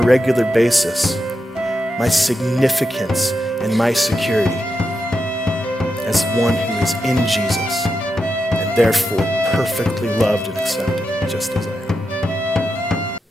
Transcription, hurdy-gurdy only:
\new Staff \with { instrumentName = "Hurdy-gurdy" } { \clef bass \time 6/8 \key c \major \tempo 4. = 118 <c g>2.~ | <c g>2.~ | <c g>2.~ | <c g>2. |
<c g>2.~ | <c g>2.~ | <c g>2.~ | <c g>2. |
<c g>2.~ | <c g>2.~ | <c g>2.~ | <c g>2. |
<c g>2. | }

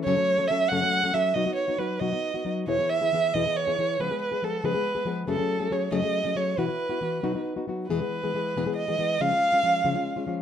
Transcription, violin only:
\new Staff \with { instrumentName = "Violin" } { \time 6/8 \key e \major \tempo 4. = 92 cis''4 e''8 fis''4 e''8 | dis''8 cis''8 b'8 dis''4 r8 | cis''8 e''4 dis''8 cis''4 | b'8 b'8 a'8 b'4 r8 |
a'4 cis''8 dis''4 cis''8 | b'2 r4 | b'2 dis''4 | eis''2~ eis''8 r8 | }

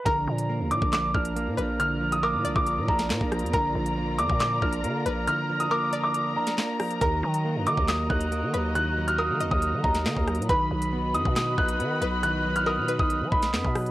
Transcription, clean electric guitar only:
\new Staff \with { instrumentName = "Clean electric guitar" } { \time 4/4 \key bes \phrygian \tempo 4 = 138 d8 f8 bes8 d'4 d'8 bes8 f8 | d8 f8 bes8 d'4 d'8 bes8 f8 | d8 f8 bes8 d'4 d'8 bes8 f8 | d8 f8 bes8 d'4 d'8 bes8 f8 |
ees8 ges8 bes8 ees'4 ees'8 bes8 ges8 | ees8 ges8 bes8 ees'4 ees'8 bes8 ges8 | dis8 fis8 b8 dis'4 dis'8 b8 fis8 | dis8 fis8 b8 dis'4 dis'8 b8 fis8 | }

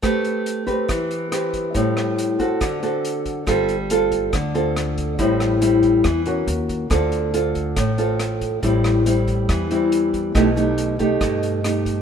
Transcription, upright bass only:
\new Staff \with { instrumentName = "Upright bass" } { \clef bass \time 4/4 \key a \minor \tempo 4 = 140 r1 | r1 | g,,2 d,2 | a,,2 e,4 dis,4 |
d,2 a,,2 | a,,2 e,2 | b,,2 g,2 | }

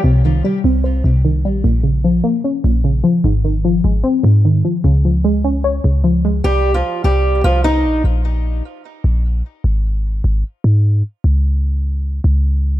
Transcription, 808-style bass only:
\new Staff \with { instrumentName = "808-style bass" } { \clef bass \time 4/4 \key c \phrygian \tempo 4 = 150 c,4 r8 c,4 c,4 bes,,8 | bes,,4. r4 bes,,4 r8 | aes,,4. aes,,8 r8 aes,4 r8 | des,2~ des,8 des,4. |
c,4 r8 c,4 c,4 bes,,8 | bes,,4. r4 bes,,4 r8 | aes,,4. aes,,8 r8 aes,4 r8 | des,2~ des,8 des,4. | }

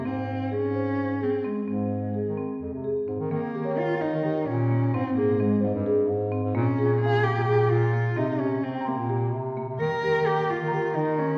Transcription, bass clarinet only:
\new Staff \with { instrumentName = "Bass clarinet" } { \clef bass \time 7/8 \key aes \major \tempo 4 = 130 aes,4~ aes,16 aes,8. aes,8 r4 | aes,4~ aes,16 ees8 r16 f,16 c8 r16 aes,16 ees16 | ees16 r16 ees4~ ees16 ees16 ees8 bes,4 | aes,16 aes,8. aes,16 r16 aes,16 g,8. aes,8. aes,16 |
bes,16 r16 bes,4~ bes,16 bes,16 bes,8 bes,4 | c16 c8. c16 r16 c16 bes,8. c8. c16 | ees16 r16 ees4~ ees16 ees16 ees8 ees4 | }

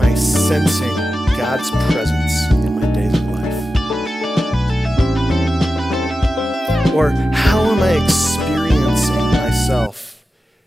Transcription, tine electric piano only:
\new Staff \with { instrumentName = "Tine electric piano" } { \time 4/4 \key b \dorian \tempo 4 = 97 <a d' dis' fis'>1 | <a d' dis' fis'>1 | <bis cis' e' g'>2. <bis cis' e' g'>4 | <gis b d' g'>2 <a d' dis' fis'>2 | }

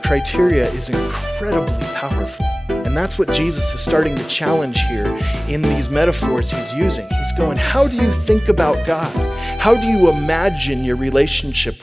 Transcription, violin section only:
\new Staff \with { instrumentName = "Violin section" } { \time 4/4 \key e \minor \tempo 4 = 102 g''16 r8 e''16 r8 d''16 r16 d''16 r16 e''16 r16 e''8. r16 | g''16 r8 e''16 r8 d''16 r16 d''16 r8 e''16 r8 g''16 r16 | g''16 r8 e''16 r8 d''16 r16 d''16 r16 e''16 r16 e''8. r16 | fis''16 r8 dis''16 r8 d''16 r16 d''16 r8 dis''16 r8 g''8~ |
g''2. r4 | }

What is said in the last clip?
criteria is incredibly powerful. And that's what Jesus is starting to challenge here in these metaphors he's using. He's going, How do you think about God? How do you imagine your relationship